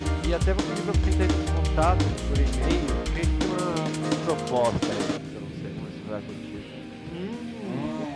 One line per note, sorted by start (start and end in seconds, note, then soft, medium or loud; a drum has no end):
0.00 2.15 F3 medium
0.00 0.23 D4 loud
0.00 2.15 G4 medium
0.00 2.15 D5 medium
0.04 0.14 D#2 medium
0.04 0.18 D#3 medium
0.04 0.19 D#4 medium
0.04 0.19 G4 medium
0.04 0.20 D5 medium
0.04 0.20 F5 loud
0.04 closed hi-hat medium
0.04 ride medium
0.04 cabasa medium
0.24 0.32 A#1 medium
0.24 0.52 G4 loud
0.24 closed hi-hat medium
0.24 ride loud
0.33 cross-stick soft
0.41 kick loud
0.41 snare soft
0.41 closed hi-hat medium
0.41 ride medium
0.41 cabasa medium
0.52 0.60 G4 medium
0.59 0.96 F4 loud
0.59 snare loud
0.59 closed hi-hat medium
0.59 ride medium
0.65 1.17 D#3 medium
0.65 1.18 D#4 medium
0.65 1.19 G4 medium
0.65 cross-stick soft
0.70 1.20 D5 medium
0.70 1.20 F5 loud
0.76 open hi-hat medium
0.76 ride medium
0.76 cabasa medium
0.94 1.28 D#2 loud
0.94 2.00 D#4 loud
0.94 kick loud
0.94 closed hi-hat medium
0.94 ride medium
1.03 cross-stick medium
1.03 snare soft
1.12 closed hi-hat medium
1.12 ride medium
1.12 cabasa medium
1.20 1.44 D#3 medium
1.20 1.45 D#4 medium
1.20 1.45 G4 medium
1.20 1.45 D5 medium
1.20 1.46 F5 loud
1.20 snare soft
1.20 cabasa soft
1.29 1.38 D#2 medium
1.29 snare loud
1.29 closed hi-hat medium
1.29 ride medium
1.39 snare medium
1.46 1.66 D#2 medium
1.46 1.80 D#3 medium
1.46 1.80 D#4 medium
1.46 1.80 G4 medium
1.46 1.81 D5 medium
1.46 1.81 G5 medium
1.46 cross-stick soft
1.46 closed hi-hat medium
1.46 ride medium
1.46 cabasa medium
1.56 ride soft
1.65 1.84 A#1 medium
1.65 closed hi-hat medium
1.65 ride medium
1.81 2.11 G2 medium
1.81 2.06 D#3 loud
1.81 2.07 D#4 loud
1.81 2.07 G4 medium
1.81 2.08 D5 medium
1.81 2.08 F5 loud
1.81 kick loud
1.81 snare soft
1.81 closed hi-hat medium
1.81 ride medium
1.81 cabasa medium
2.00 snare loud
2.00 closed hi-hat medium
2.00 ride medium
2.06 2.34 A#1 loud
2.06 2.59 A#3 medium
2.06 2.59 F4 medium
2.06 2.60 G#4 medium
2.06 kick medium
2.06 cross-stick soft
2.11 2.61 C5 medium
2.11 2.62 D#5 medium
2.18 5.15 D#3 medium
2.18 5.15 G#3 medium
2.18 5.15 A#4 medium
2.18 open hi-hat medium
2.18 ride medium
2.18 cabasa medium
2.35 2.69 A#1 loud
2.35 2.72 C4 loud
2.35 kick loud
2.35 closed hi-hat loud
2.35 ride medium
2.45 snare medium
2.53 closed hi-hat medium
2.53 ride medium
2.53 cabasa medium
2.61 2.86 A#3 loud
2.61 2.86 F4 medium
2.61 2.86 G#4 medium
2.61 2.87 C5 medium
2.61 2.87 D#5 loud
2.61 snare soft
2.61 cabasa soft
2.70 2.79 A#1 loud
2.70 3.07 D4 loud
2.70 snare loud
2.70 closed hi-hat loud
2.70 ride medium
2.80 snare soft
2.87 2.97 A#1 medium
2.87 3.01 A#3 loud
2.87 3.01 F4 medium
2.87 3.02 G#4 medium
2.87 3.02 C5 medium
2.87 3.02 D#5 loud
2.87 closed hi-hat medium
2.87 ride medium
2.87 cabasa medium
3.06 3.14 G#1 medium
3.06 4.82 D#4 loud
3.06 closed hi-hat medium
3.06 ride medium
3.15 cross-stick soft
3.23 kick loud
3.23 snare soft
3.23 closed hi-hat medium
3.23 ride medium
3.23 cabasa medium
3.41 snare loud
3.41 closed hi-hat medium
3.41 ride medium
3.48 4.00 A#3 medium
3.48 4.01 F4 medium
3.48 4.01 G#4 medium
3.48 cross-stick soft
3.52 4.02 C5 medium
3.52 4.03 D#5 loud
3.59 open hi-hat medium
3.59 ride medium
3.59 cabasa medium
3.77 closed hi-hat loud
3.77 ride medium
3.86 cross-stick medium
3.86 snare soft
3.86 closed hi-hat soft
3.94 closed hi-hat medium
3.94 ride medium
3.94 cabasa medium
4.02 4.27 A#3 medium
4.02 4.27 F4 medium
4.02 4.27 G#4 medium
4.02 4.28 C5 medium
4.02 4.28 D#5 loud
4.02 snare soft
4.02 cabasa soft
4.11 snare loud
4.11 closed hi-hat loud
4.11 ride medium
4.21 snare medium
4.28 4.62 A#3 medium
4.28 4.62 F4 medium
4.28 4.63 G#4 medium
4.28 4.63 C5 medium
4.28 4.64 F5 medium
4.28 cross-stick soft
4.28 closed hi-hat medium
4.28 ride medium
4.28 cabasa medium
4.39 closed hi-hat soft
4.39 ride soft
4.39 cabasa soft
4.47 closed hi-hat medium
4.56 closed hi-hat soft
4.65 snare medium
4.65 closed hi-hat medium
4.65 ride medium
4.65 cabasa medium
4.82 snare loud
4.82 closed hi-hat loud
4.82 ride medium
4.90 4.97 A#3 medium
4.90 4.98 F4 medium
4.90 4.98 G#4 medium
4.90 4.99 C5 medium
4.90 4.99 D#5 medium
4.90 cross-stick soft
4.90 snare loud
4.90 ride medium
4.90 cabasa soft
4.99 5.14 C4 medium
4.99 5.15 G4 medium
4.99 5.17 A#4 medium
4.99 5.18 D5 medium
4.99 5.36 D#5 medium
4.99 snare medium
4.99 snare loud
4.99 open hi-hat medium
4.99 ride medium
4.99 cabasa medium
5.09 snare medium
5.09 snare loud
5.09 ride medium
5.15 8.04 A#3 medium
5.15 7.96 C4 medium
5.15 7.97 D#4 medium
5.15 7.97 G4 medium
5.15 7.97 C5 medium
5.15 5.90 C5 medium
5.15 downlifter medium
5.15 cabasa soft
5.21 8.00 D#4 medium
5.88 6.60 D5 medium
6.33 cabasa medium
6.59 7.31 G5 loud
6.59 cabasa soft
6.86 cabasa medium
7.30 7.82 F5 medium
7.30 cabasa soft
7.74 cabasa soft
7.97 8.04 C3 medium
7.97 8.04 C4 medium
7.97 8.04 F4 medium
7.97 8.04 G#4 medium
7.97 8.04 A#4 medium
7.97 8.04 C5 medium
7.97 cabasa soft